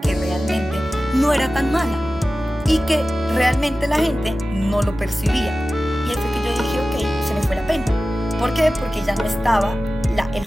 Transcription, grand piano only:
X:1
M:6/8
L:1/8
Q:3/8=46
K:Dlyd
V:1 name="Grand piano"
[D,A,E=F^Fc]2 z [E,A,EFe]2 z | [D,A,EFc]2 z [D,A,EFB]2 z | [D,A,EFg]2 z [E,A,EFc]2 z | [A,,A,CGB]2 z [A,,A,CGc]2 z |]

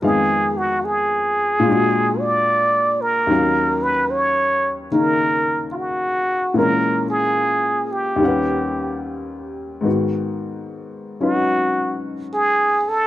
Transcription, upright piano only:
X:1
M:4/4
L:1/8
Q:"Swing" 1/4=73
K:Ebm
V:1 name="Upright piano"
[F,,E,A,Cf]4 [B,,A,=DFG]4 | [E,,E,G,Df]4 [D,E,B,E]4 | [B,,_F,A,DB]4 [E,,E,=G,D=B^f]4 | [K:G#m] [G,,D,B,F]3 [F,CDB]4- [F,CDB] |]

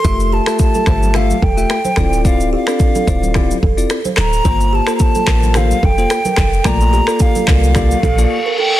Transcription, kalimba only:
X:1
M:4/4
L:1/16
Q:"Swing 16ths" 1/4=109
K:F
V:1 name="Kalimba"
z2 G A z A z2 G z A z2 c A z | z2 G A z A c z G z A z2 c A z | z2 G A z A z2 G z A z2 B A z | z2 G A z A B z G z A z2 B A z |]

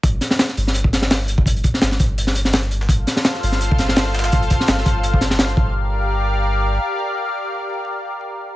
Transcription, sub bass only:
X:1
M:4/4
L:1/8
Q:1/4=168
K:Gm
V:1 name="Sub bass" clef=bass
G,,, z2 G,,,4- G,,, | G,,, z G,,, G,,,4- G,,, | G,,, z2 G,,,4- G,,, | G,,, z G,,, G,,,4 G,,,- |
G,,,6 z2 | z8 |]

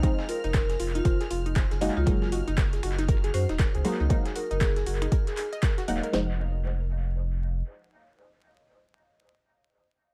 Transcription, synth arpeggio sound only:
X:1
M:4/4
L:1/16
Q:"Swing 16ths" 1/4=118
K:Fphr
V:1 name="Synth arpeggio sound"
c A F E c A F E c A F E c A G E | B A G E B A G E B A G E B A G E | B A G E B A G E B A A e B G g B | E2 z12 z2 |
z16 |]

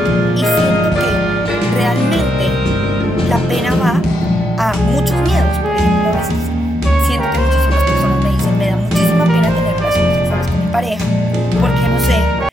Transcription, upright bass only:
X:1
M:4/4
L:1/8
Q:"Swing" 1/4=115
K:Bbmix
V:1 name="Upright bass" clef=bass
B,,,2 G,,,2 A,,,2 B,,,2 | C,,2 G,,,2 F,,, z =A,,,2 | B,,,2 C,,2 D,,2 F,,2 | E,,2 D,,2 _D,,2 C,,2 |
B,,,2 =A,,,2 _A,,,2 F,,,2 | F,,2 B,,,2 C,,2 D,, z |]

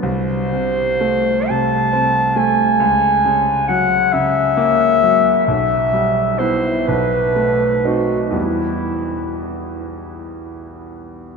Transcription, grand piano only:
X:1
M:6/8
L:1/8
Q:3/8=42
K:Em
V:1 name="Grand piano" clef=bass
C,, C, A, C, C A, | ^C,, ^C, F, C, ^A, F, | B,,, G, [B,E] B,,, A, [C^D] | [E,,G,B,E]6 |]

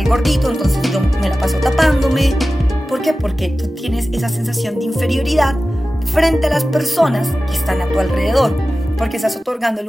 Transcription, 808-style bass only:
X:1
M:4/4
L:1/16
Q:1/4=153
K:Cm
V:1 name="808-style bass" clef=bass
C,,2 C,2 z2 C,4 C,,6- | C,,2 C,,3 E, C,,4 C,,2 z4 | B,,,2 D,,3 z2 B,,,2 A,,, B,,4- B,, z | z2 F,,2 C,,3 B,,,2 B,, B,,,2 B,,,2 B,,,2 |
C,,2 C,3 z2 C,3 C,,6- | C,,2 C,,3 E, C,, C,,3 C,,2 z4 |]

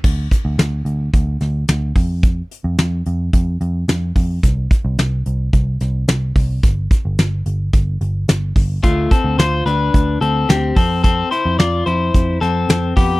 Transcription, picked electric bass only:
X:1
M:4/4
L:1/16
Q:1/4=109
K:Flyd
V:1 name="Picked electric bass" clef=bass
D,,2 z D,, D,,2 D,,2 D,,2 D,,2 D,,2 F,,2- | F,,2 z F,, F,,2 F,,2 F,,2 F,,2 F,,2 F,,2 | C,,2 z C,, C,,2 C,,2 C,,2 C,,2 C,,2 C,,2 | G,,,2 z G,,, G,,,2 G,,,2 G,,,2 G,,,2 G,,,2 G,,,2 |
D,,2 z D,, D,,2 D,,2 D,,2 D,,2 D,,2 F,,2- | F,,2 z F,, F,,2 F,,2 F,,2 F,,2 F,,2 F,,2 |]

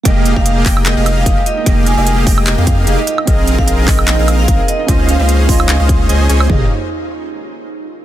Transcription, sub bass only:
X:1
M:4/4
L:1/16
Q:"Swing 16ths" 1/4=149
K:Fm
V:1 name="Sub bass" clef=bass
F,,,3 F,,,3 F,,,3 F,,,3 F,,, z3 | F,,,3 F,,,3 F,,,3 F,,3 F,,, z3 | B,,,3 B,,,3 B,,,3 B,,,3 B,,, z3 | D,,3 D,,3 D,,3 D,,3 D,,2 D,,2 |
F,,,2 z12 z2 |]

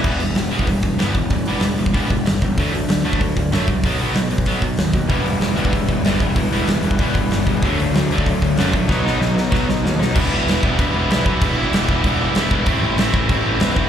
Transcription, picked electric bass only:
X:1
M:4/4
L:1/8
Q:1/4=190
K:Em
V:1 name="Picked electric bass" clef=bass
E,,, E,,, E,,, E,,, E,,, E,,, G,,, E,,, | E,,, E,,, E,,, E,,, E,,, E,,, G,,, E,,, | D,, D,, D,, D,, D,, D,, F,, C,, | B,,, B,,, B,,, B,,, B,,, B,,, ^D,, D,, |
E,,, E,,, E,,, E,,, E,,, E,,, G,,, E,,, | E,,, E,,, E,,, E,,, E,,, E,,, G,,, E,,, | D,, D,, D,, D,, D,, D,, F,, ^A,,, | B,,, B,,, B,,, B,,, B,,, B,,, ^D,, B,,, |
E,,, E,,, E,,, E,,, E,,, E,,, B,,, B,,, | E,,,2 E,,, E,,, E,,,2 E,,, E,,, | A,,, A,,, A,,, A,,, A,,, A,,, E,, E,,, |]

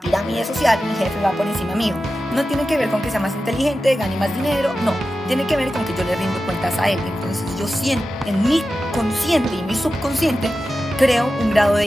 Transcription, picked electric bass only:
X:1
M:4/4
L:1/16
Q:1/4=122
K:E
V:1 name="Picked electric bass" clef=bass
E,,2 E, z E,,2 E,2 E,,2 E,2 E,,2 D,,2 | C,,2 C, z C,,2 C,2 C,,2 C,2 C,,2 C,2 | F,,2 F, z F,,2 F,2 F,,2 F,2 B,,,2 A,,,2 | A,,,2 A,, z A,,,2 A,,2 A,,,2 A,,2 A,,,2 A,,2 |
E,,,2 E,, z E,,,2 E,,2 E,,,2 E,,2 E,,,2 =C,,2 | C,,2 C, z C,,2 C,2 C,,2 C,2 C,,2 E,,2 |]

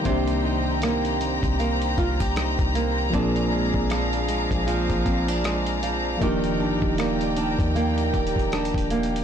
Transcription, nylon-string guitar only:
X:1
M:4/4
L:1/16
Q:"Swing 16ths" 1/4=78
K:Cm
V:1 name="Nylon-string guitar"
[C,B,EG]2 E2 B,2 E2 B,2 F G E2 B,2 | [B,,D]2 A,2 F,2 A,2 F,2 C D A,2 F,2 | [E,G]2 D2 B,2 D2 B,2 G2 D2 B,2 |]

